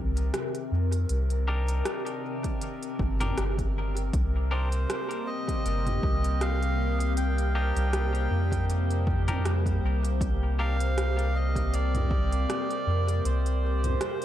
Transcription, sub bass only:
0.00 0.31 C2 medium
0.72 1.06 F2 loud
1.10 1.82 C2 loud
2.99 3.33 G1 loud
3.38 4.10 G1 medium
4.13 4.86 C2 loud
5.65 5.99 G1 medium
6.03 7.72 C2 medium
7.76 8.28 C2 medium
8.31 9.80 F2 loud
9.83 12.46 C2 medium
12.87 13.21 F2 loud
13.25 13.98 C2 loud

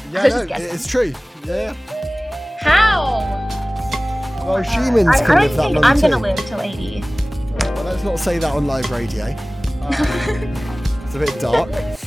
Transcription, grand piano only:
2.65 5.08 A#3 medium
2.65 5.09 D#4 soft
2.70 5.11 F4 soft
2.70 5.12 G4 medium
2.75 5.13 C5 medium
5.11 7.53 C#4 medium
5.11 7.55 D#4 medium
5.16 7.56 F4 soft
5.16 7.57 G#4 soft
5.20 7.58 C5 medium
7.56 9.99 A#3 medium
7.56 10.00 D#4 medium
7.61 10.01 F4 medium
7.61 10.02 G4 medium
7.66 10.03 C5 medium
10.01 10.09 C4 medium
10.01 11.96 D#4 medium
10.05 11.96 C#4 medium
10.05 11.96 F4 medium
10.05 11.96 G#4 medium
10.10 11.96 C5 medium

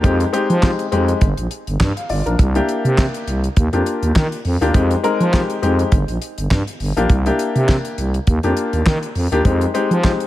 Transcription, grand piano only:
0.03 0.25 G#3 medium
0.03 0.26 C4 medium
0.03 0.26 D#4 medium
0.03 0.26 G4 loud
0.33 0.55 G#3 medium
0.33 0.55 C4 medium
0.33 0.55 D#4 medium
0.33 0.55 G4 loud
0.62 0.84 G#3 medium
0.62 0.85 C4 medium
0.62 0.85 D#4 medium
0.62 0.85 G4 medium
0.92 1.21 G#3 medium
0.92 1.21 C4 medium
0.92 1.22 D#4 medium
0.92 1.22 G4 medium
1.97 2.09 F5 medium
2.10 2.26 F4 medium
2.10 2.25 D5 medium
2.26 2.54 D4 medium
2.26 2.54 A#4 medium
2.55 3.38 A#3 medium
2.55 3.38 D4 medium
2.55 3.39 E4 medium
2.55 3.39 G4 loud
3.73 4.35 A#3 medium
3.73 4.35 D4 medium
3.73 4.35 F4 medium
3.73 4.36 G4 medium
4.61 4.71 A#3 medium
4.61 4.71 D4 medium
4.61 4.71 F4 medium
4.61 4.71 G4 loud
4.74 4.96 G#3 medium
4.74 4.96 C4 medium
4.74 4.96 D#4 medium
4.74 4.97 G4 loud
5.03 5.26 G#3 loud
5.03 5.26 C4 medium
5.03 5.26 D#4 medium
5.03 5.26 A#4 loud
5.33 5.55 G#3 medium
5.33 5.55 C4 medium
5.33 5.55 D#4 medium
5.33 5.55 G4 medium
5.62 5.92 G#3 medium
5.62 5.92 C4 medium
5.62 5.92 D#4 medium
5.62 5.92 G4 medium
6.96 7.10 A#3 loud
6.96 7.10 D4 medium
6.96 7.10 F4 medium
6.96 7.10 G4 loud
7.26 8.09 A#3 medium
7.26 8.09 D4 medium
7.26 8.09 E4 medium
7.26 8.09 G4 loud
8.44 9.06 A#3 medium
8.44 9.06 D4 medium
8.44 9.06 F4 medium
8.44 9.06 G4 medium
9.32 9.41 A#3 loud
9.32 9.41 D4 medium
9.32 9.41 F4 medium
9.32 9.42 G4 loud
9.45 9.67 G#3 medium
9.45 9.67 C4 medium
9.45 9.67 D#4 medium
9.45 9.67 G4 medium
9.74 9.96 G#3 medium
9.74 9.96 C4 medium
9.74 9.96 D#4 medium
9.74 9.97 G4 loud
10.03 10.26 G#3 medium
10.03 10.26 C4 medium
10.03 10.26 D#4 medium
10.03 10.26 G4 medium

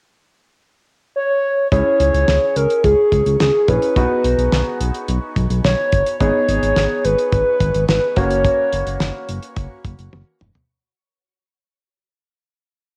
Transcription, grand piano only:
1.72 3.64 C#4 medium
1.72 3.64 E4 medium
1.72 3.64 G#4 medium
3.68 3.96 C#4 soft
3.68 3.96 E4 soft
3.68 3.96 G#4 medium
3.96 6.17 B3 medium
3.96 6.17 D#4 medium
3.96 6.17 F#4 medium
6.20 8.13 B3 medium
6.20 8.13 D#4 medium
6.20 8.13 G#4 medium
8.17 10.37 A#3 medium
8.17 10.37 C#4 medium
8.17 10.37 F#4 medium

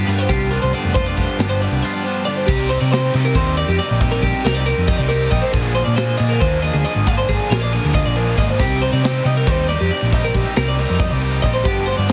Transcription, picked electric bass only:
0.08 0.26 G2 loud
0.29 0.57 C2 loud
0.63 0.72 C2 medium
0.84 1.12 F1 medium
1.18 1.27 F1 medium
1.39 1.67 G1 loud
1.71 1.81 C2 medium
2.48 2.76 C2 loud
2.81 3.09 C3 medium
3.14 3.33 C3 medium
3.35 3.63 D#2 medium
3.68 3.78 F2 loud
3.90 4.18 A#1 medium
4.23 4.32 A#1 medium
4.44 4.72 C2 loud
4.78 4.96 F2 medium
4.99 5.27 C2 loud
5.32 5.41 A#1 loud
5.53 5.81 A#1 loud
5.87 6.15 A#2 medium
6.20 6.38 A#2 medium
6.42 6.69 D#2 medium
6.74 6.83 D2 medium
6.96 7.24 G#1 medium
7.29 7.38 G#1 medium
7.50 7.78 A#1 loud
7.84 8.02 D2 medium
8.06 8.33 A#1 loud
8.38 8.61 G#1 loud
8.60 8.87 C2 loud
8.93 9.20 C3 medium
9.25 9.44 C3 loud
9.47 9.75 D#2 loud
9.81 9.90 F2 medium
10.02 10.30 A#1 medium
10.35 10.44 A#1 medium
10.57 10.85 C2 loud
10.90 11.08 F2 medium
11.12 11.39 C2 loud
11.44 11.65 A#1 loud
11.65 11.93 G1 medium
11.98 12.12 G2 medium

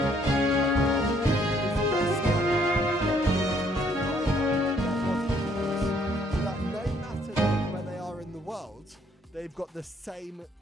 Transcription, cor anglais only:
0.00 0.25 F5 medium
0.28 1.24 F5 loud
1.26 1.75 D#5 medium
1.76 3.23 D#5 loud
3.26 3.75 D#5 medium
3.76 4.25 D#5 medium
4.27 4.76 D#5 medium
4.78 5.28 D#5 medium
5.30 7.08 D#5 medium
7.36 7.57 D#5 medium

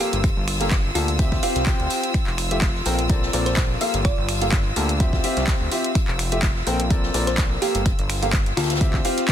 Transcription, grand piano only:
0.00 0.17 A#3 medium
0.00 0.17 G4 medium
0.00 0.17 A4 medium
0.00 0.17 F5 medium
0.61 0.70 A#3 medium
0.61 0.70 G4 medium
0.61 0.70 A4 medium
0.61 0.70 F5 medium
0.95 1.07 A#3 medium
0.95 1.07 G4 medium
0.95 1.07 A4 medium
0.95 1.07 A5 medium
1.19 1.40 C4 medium
1.19 1.40 F4 medium
1.19 1.40 G4 medium
1.19 1.40 E5 medium
1.43 1.60 C4 loud
1.43 1.60 F4 medium
1.43 1.60 G4 medium
1.43 1.60 F5 loud
1.67 2.13 C4 loud
1.67 2.13 F4 medium
1.67 2.13 G4 medium
1.67 2.13 G5 loud
2.51 2.61 A3 medium
2.51 2.61 F4 medium
2.51 2.61 G4 medium
2.51 2.61 E5 medium
2.86 2.97 C4 medium
2.86 2.97 A4 medium
2.86 2.97 A#4 medium
2.86 2.97 G5 medium
3.10 3.31 C4 medium
3.10 3.31 A4 medium
3.10 3.31 A#4 medium
3.10 3.31 D5 medium
3.33 3.78 C4 medium
3.33 3.78 A4 medium
3.33 3.78 A#4 medium
3.33 3.78 D5 loud
3.81 3.98 A#3 medium
3.81 3.98 G4 medium
3.81 3.98 A4 medium
3.81 3.98 F5 medium
4.42 4.51 A#3 medium
4.42 4.51 G4 medium
4.42 4.51 A4 medium
4.42 4.51 F5 medium
4.76 4.88 A#3 medium
4.76 4.88 G4 medium
4.76 4.88 A4 medium
4.76 4.88 A5 medium
5.00 5.21 C4 medium
5.00 5.21 F4 medium
5.00 5.21 G4 medium
5.00 5.21 E5 medium
5.24 5.69 C4 medium
5.24 5.69 F4 medium
5.24 5.69 G4 medium
5.24 5.69 E5 loud
5.71 5.89 C4 medium
5.71 5.89 F4 medium
5.71 5.89 G4 medium
5.71 5.89 E5 medium
6.32 6.42 A3 medium
6.32 6.42 F4 medium
6.32 6.42 G4 medium
6.32 6.42 E5 medium
6.67 6.78 C4 medium
6.67 6.78 A4 medium
6.67 6.78 A#4 medium
6.67 6.78 G5 medium
6.90 7.12 C4 medium
6.90 7.12 A4 medium
6.90 7.12 A#4 medium
6.90 7.12 D5 medium
7.14 7.59 C4 medium
7.14 7.59 A4 medium
7.14 7.59 A#4 medium
7.14 7.59 D5 loud
7.62 7.79 A#3 medium
7.62 7.79 G4 medium
7.62 7.79 A4 medium
7.62 7.79 F5 medium
8.22 8.32 A#3 medium
8.22 8.32 G4 medium
8.22 8.32 A4 medium
8.22 8.32 F5 medium
8.57 8.68 A#3 medium
8.57 8.68 G4 medium
8.57 8.69 A4 medium
8.57 8.68 A5 medium
8.81 9.02 C4 medium
8.81 9.02 F4 medium
8.81 9.02 G4 medium
8.81 9.02 E5 medium
9.05 9.22 C4 loud
9.05 9.22 F4 medium
9.05 9.22 G4 medium
9.05 9.22 F5 loud
9.29 9.32 C4 loud
9.29 9.32 F4 medium
9.29 9.32 G4 medium
9.29 9.32 G5 loud

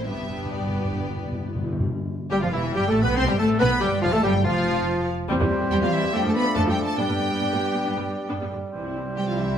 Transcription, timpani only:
0.07 0.13 G2 soft
0.14 0.21 G2 soft
0.22 0.29 G2 soft
0.30 0.36 G2 soft
0.38 0.44 G2 soft
0.45 0.52 G2 medium
0.54 0.60 G2 medium
0.61 0.67 G2 medium
0.69 0.76 G2 medium
0.77 0.84 G2 medium
0.85 0.91 G2 medium
0.92 1.00 G2 medium
1.01 1.07 G2 medium
1.08 1.16 G2 medium
1.17 1.23 G2 medium
1.24 1.31 G2 medium
1.32 1.38 G2 medium
1.40 1.47 G2 medium
1.48 1.55 G2 loud
1.56 1.63 G2 medium
1.64 1.71 G2 loud
1.72 1.79 G2 loud
1.80 1.87 G2 loud

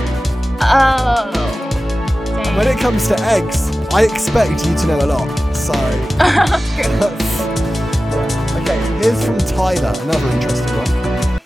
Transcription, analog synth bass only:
0.00 0.18 B1 medium
0.25 0.55 B1 medium
0.62 0.91 A1 loud
0.98 1.13 A1 loud
1.35 1.50 A1 medium
1.71 2.01 A1 medium
2.08 2.38 A1 medium
2.45 2.74 A1 medium
2.81 3.11 A1 medium
3.18 3.47 A2 medium
3.54 3.84 D2 medium
3.91 4.06 D2 medium
4.27 4.57 D2 loud
4.64 4.94 D2 medium
5.01 5.15 D2 medium
5.37 5.67 D2 medium
5.74 6.03 A1 medium
6.10 6.25 D2 loud
6.47 6.77 A1 loud
6.84 6.98 A1 loud
7.20 7.35 A1 medium
7.57 7.86 A1 medium
7.93 8.23 A1 medium
8.30 8.60 A1 medium
8.66 8.96 A1 medium
9.03 9.33 A2 medium
9.40 9.69 B1 medium
9.76 9.91 B1 medium
10.13 10.42 B1 loud
10.49 10.79 B1 loud
10.86 11.16 B1 medium
11.23 11.38 B1 medium

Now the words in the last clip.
Oh. Dang. When it comes to eggs, I expect you to know a lot. So True. That's yeah. Okay, here's from Tyler, another interesting one.